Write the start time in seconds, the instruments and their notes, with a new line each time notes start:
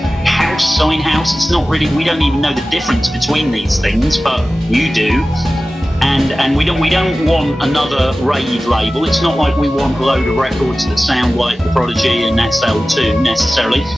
0.03 upright bass E1, steel-string acoustic guitar E2, clean electric guitar E5 G#5, kick, ride
0.25 clean electric guitar E5 G#5, snare, ride
0.39 steel-string acoustic guitar E3 G#3 C#4 E4, clean electric guitar G5 B5, snare, ride
0.62 steel-string acoustic guitar C#4 E4, clean electric guitar G5 B5, muted upright bass stroke, ride
0.76 upright bass B1, steel-string acoustic guitar B2, clean electric guitar G5 B5, kick, snare, ride
0.98 clean electric guitar B5, ride
1.12 steel-string acoustic guitar E3 G#3 C#4 E4, kick, snare, ride
1.34 steel-string acoustic guitar C#4 E4, muted upright bass stroke, ride
1.49 upright bass E1, steel-string acoustic guitar E2, kick, ride
1.72 snare, ride
1.84 steel-string acoustic guitar E3 G#3 C#4 E4, snare, ride
2.06 steel-string acoustic guitar C#4 E4, muted upright bass stroke, ride
2.20 upright bass B1, steel-string acoustic guitar G#2, clean electric guitar B5, kick, ride
2.33 clean electric guitar G#5
2.43 clean electric guitar F#5, ride
2.56 steel-string acoustic guitar A2, clean electric guitar G#5, snare, ride
2.68 clean electric guitar F#5
2.79 clean electric guitar F#5, muted upright bass stroke, snare
2.88 snare
2.93 upright bass B1, steel-string acoustic guitar B2, kick, ride
3.16 ride
3.28 steel-string acoustic guitar D#3 G#3 B3 F#4, snare, ride
3.50 steel-string acoustic guitar B3 F#4, muted upright bass stroke, ride
3.65 upright bass F#1, steel-string acoustic guitar F#2, kick, ride
3.88 ride
4.02 steel-string acoustic guitar D#3 G#3 B3 F#4, kick, snare, ride
4.24 steel-string acoustic guitar B3 F#4, muted upright bass stroke, ride
4.37 upright bass A1, steel-string acoustic guitar A2, kick, ride
4.60 snare, ride
4.74 steel-string acoustic guitar E3 A3 C#4 F#4, snare, ride
4.95 steel-string acoustic guitar C#4 F#4, muted upright bass stroke, ride
5.10 upright bass E1, steel-string acoustic guitar E2, clean electric guitar B5, kick, snare, ride
5.22 clean electric guitar G#5
5.32 clean electric guitar F#5, ride
5.45 steel-string acoustic guitar E3 A3 C#4 F#4, clean electric guitar G#5, kick, snare, ride
5.57 clean electric guitar F#5
5.68 steel-string acoustic guitar C#4 F#4, clean electric guitar E5, muted upright bass stroke, ride
5.82 upright bass E1, steel-string acoustic guitar E2, kick, ride
6.04 ride
6.18 steel-string acoustic guitar E3 G#3 C#4 E4, snare, ride
6.39 steel-string acoustic guitar C#4 E4, muted upright bass stroke, snare, ride
6.54 upright bass A1, steel-string acoustic guitar A2, kick, ride
6.75 clean electric guitar E5 G#5, ride
6.90 steel-string acoustic guitar E3 A3 C#4 F#4, clean electric guitar C#5 F#5, kick, snare, ride
7.11 steel-string acoustic guitar C#4 F#4, clean electric guitar B4 E5, muted upright bass stroke, snare, ride
7.26 upright bass B1, steel-string acoustic guitar B2, clean electric guitar B4, kick, snare
7.40 snare
7.62 steel-string acoustic guitar D#3 G#3 B3 F#4, snare
7.76 snare
7.85 steel-string acoustic guitar B3 F#4, muted upright bass stroke
7.99 steel-string acoustic guitar F#2, upright bass F#2, kick, snare
8.11 snare
8.34 steel-string acoustic guitar D#3 G#3 B3 F#4, snare
8.46 snare
8.57 steel-string acoustic guitar B3 F#4, muted upright bass stroke, snare
8.70 upright bass E2, steel-string acoustic guitar E2, clean electric guitar E5, kick, ride
8.93 muted upright bass stroke, ride
9.06 upright bass D2, steel-string acoustic guitar E3 G#3 C#4 E4, clean electric guitar C#5, snare, ride
9.29 steel-string acoustic guitar C#4 E4, muted upright bass stroke, snare, ride
9.43 upright bass C#2, steel-string acoustic guitar B2, clean electric guitar C#5, kick, ride
9.65 muted upright bass stroke, ride
9.78 upright bass G#1, steel-string acoustic guitar E3 G#3 C#4 E4, clean electric guitar B4, snare, ride
10.00 steel-string acoustic guitar C#4 E4, clean electric guitar C#5, muted upright bass stroke, ride
10.15 upright bass A1, steel-string acoustic guitar A2, clean electric guitar A4, kick, ride
10.37 clean electric guitar G#4, muted upright bass stroke, ride
10.50 upright bass B1, steel-string acoustic guitar E3 A3 C#4 F#4, clean electric guitar F#4, snare, ride
10.73 steel-string acoustic guitar C#4 F#4, clean electric guitar F#4, muted upright bass stroke, ride
10.87 upright bass C#2, steel-string acoustic guitar G#2, kick, ride
11.10 muted upright bass stroke, ride
11.23 upright bass D2, steel-string acoustic guitar F#2, snare, ride
11.45 muted upright bass stroke, ride
11.59 steel-string acoustic guitar E2, upright bass E2, clean electric guitar E5, kick, ride
11.82 muted upright bass stroke, ride
11.95 upright bass F#2, steel-string acoustic guitar E3 G#3 C#4 E4, clean electric guitar C#5, snare, ride
12.18 steel-string acoustic guitar C#4 E4, clean electric guitar C#5, muted upright bass stroke, ride
12.31 upright bass G#2, clean electric guitar C#5, kick, ride
12.54 muted upright bass stroke, ride
12.67 upright bass F#2, steel-string acoustic guitar E3 G#3 C#4 E4, clean electric guitar B4, snare, ride
12.90 steel-string acoustic guitar C#4 E4, clean electric guitar C#5, muted upright bass stroke, ride
13.04 upright bass E2, steel-string acoustic guitar E2, clean electric guitar C#5, kick, ride
13.26 muted upright bass stroke, ride
13.39 upright bass D2, steel-string acoustic guitar E3 G#3 C#4 E4, clean electric guitar B4, snare, ride
13.62 steel-string acoustic guitar C#4 E4, clean electric guitar B4, muted upright bass stroke, ride
13.75 upright bass C#2, steel-string acoustic guitar B2, kick, ride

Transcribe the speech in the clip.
House, sign House. It's not really. We don't even know the difference between these things, but you do and and we don't we don't want another rave label. It's not like we want a load of records that sound like the Prodigy and SL2 necessarily.